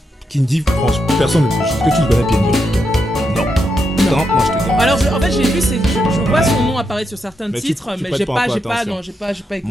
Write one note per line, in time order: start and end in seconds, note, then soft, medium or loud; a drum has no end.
0.67 0.76 A1 medium
0.67 1.70 A2 medium
0.67 0.78 C#5 medium
0.67 kick loud
0.67 closed hi-hat medium
0.77 0.88 G#4 medium
0.87 1.38 A1 medium
0.87 1.09 C#5 medium
0.87 kick medium
0.87 closed hi-hat medium
1.08 2.53 E3 medium
1.08 1.19 A4 medium
1.08 snare loud
1.08 closed hi-hat medium
1.19 1.28 G#4 medium
1.29 1.91 C#4 medium
1.29 1.39 B4 medium
1.29 snare soft
1.29 closed hi-hat medium
1.39 1.60 A4 medium
1.50 1.58 A1 medium
1.50 2.95 E4 medium
1.50 closed hi-hat medium
1.60 1.70 E5 medium
1.70 1.87 C#2 medium
1.70 2.10 A2 medium
1.70 1.81 C#5 medium
1.70 closed hi-hat medium
1.81 1.91 F#5 medium
1.91 2.00 A1 medium
1.91 2.75 C#4 medium
1.91 2.02 E5 medium
1.91 closed hi-hat medium
2.01 2.10 G#1 medium
2.01 2.23 C#5 medium
2.11 2.20 A1 medium
2.11 3.14 A2 medium
2.11 kick loud
2.11 closed hi-hat medium
2.23 2.33 A4 medium
2.32 2.82 A1 medium
2.32 2.43 C#5 medium
2.32 kick medium
2.32 closed hi-hat medium
2.43 2.53 G#4 medium
2.53 3.97 E3 medium
2.53 2.64 C#5 medium
2.53 snare loud
2.53 closed hi-hat medium
2.64 2.84 B4 medium
2.74 3.36 C#4 medium
2.74 kick medium
2.74 closed hi-hat medium
2.85 2.95 A4 medium
2.94 3.03 A1 medium
2.94 3.59 E4 medium
2.94 3.06 B4 medium
2.94 kick medium
2.94 closed hi-hat medium
3.06 3.15 A4 medium
3.14 3.31 C#2 medium
3.14 3.54 A2 medium
3.14 3.36 C#5 medium
3.14 snare soft
3.14 closed hi-hat medium
3.34 3.43 A1 medium
3.34 4.19 C#4 medium
3.34 3.47 D5 medium
3.34 closed hi-hat medium
3.44 3.53 G#1 medium
3.44 3.57 E5 medium
3.56 3.65 F#1 medium
3.56 5.00 F#2 medium
3.56 3.67 C#5 medium
3.56 kick loud
3.56 closed hi-hat medium
3.67 3.77 A4 medium
3.77 4.27 F#1 medium
3.77 3.98 C#5 medium
3.77 kick medium
3.77 closed hi-hat medium
3.97 4.98 F#3 medium
3.97 4.08 A4 medium
3.97 snare loud
3.97 closed hi-hat medium
4.08 4.19 G#4 medium
4.19 4.83 A3 medium
4.19 4.29 B4 medium
4.19 closed hi-hat medium
4.29 4.49 A4 medium
4.37 4.46 F#1 medium
4.37 5.04 E4 medium
4.37 snare soft
4.37 closed hi-hat medium
4.49 4.60 E5 medium
4.58 4.75 A1 medium
4.58 4.99 C#3 medium
4.58 4.69 C#5 medium
4.58 closed hi-hat medium
4.69 4.80 F#5 medium
4.78 4.87 F#1 medium
4.78 4.91 E5 medium
4.78 closed hi-hat medium
4.83 5.64 A3 medium
4.90 4.98 E1 medium
4.90 5.12 C#5 medium
5.00 5.09 F#1 medium
5.00 6.46 F#2 medium
5.00 kick loud
5.00 closed hi-hat medium
5.11 5.22 A4 medium
5.22 5.72 F#1 medium
5.22 5.32 C#5 medium
5.22 kick medium
5.22 closed hi-hat medium
5.32 5.42 G#4 medium
5.43 6.44 F#3 medium
5.43 5.54 C#5 medium
5.43 snare loud
5.43 closed hi-hat medium
5.54 5.75 B4 medium
5.63 6.26 A3 medium
5.63 kick medium
5.63 closed hi-hat medium
5.75 5.85 A4 medium
5.84 5.92 F#1 medium
5.84 6.44 E4 medium
5.84 5.95 B4 medium
5.84 kick loud
5.84 snare medium
5.95 6.05 A4 medium
6.04 6.21 A1 medium
6.04 6.45 C#3 medium
6.04 6.27 C#5 medium
6.04 high tom medium
6.15 mid tom medium
6.26 6.34 F#1 medium
6.26 6.50 A3 medium
6.26 6.36 D5 medium
6.26 mid tom medium
6.36 6.44 E1 medium
6.36 6.47 E5 medium
6.36 floor tom medium
6.46 6.65 A1 medium
6.46 6.66 A2 medium
6.46 6.66 E3 medium
6.46 6.66 A4 medium
6.46 snare loud
6.46 floor tom medium
6.50 6.67 C#4 medium
6.50 6.67 E4 medium
6.50 6.67 G#4 soft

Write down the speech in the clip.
qui me dit, franchement, personne. Est-ce que tu le connais, PNB Rock, toi? Non. Non. Moi je te garantis. Alors, je- en fait, j'ai vu, je, vois son nom apparaître sur certains Mais titres, tu mais j'ai pas j'ai pas, non, j'ai pas, j'ai pas écouté.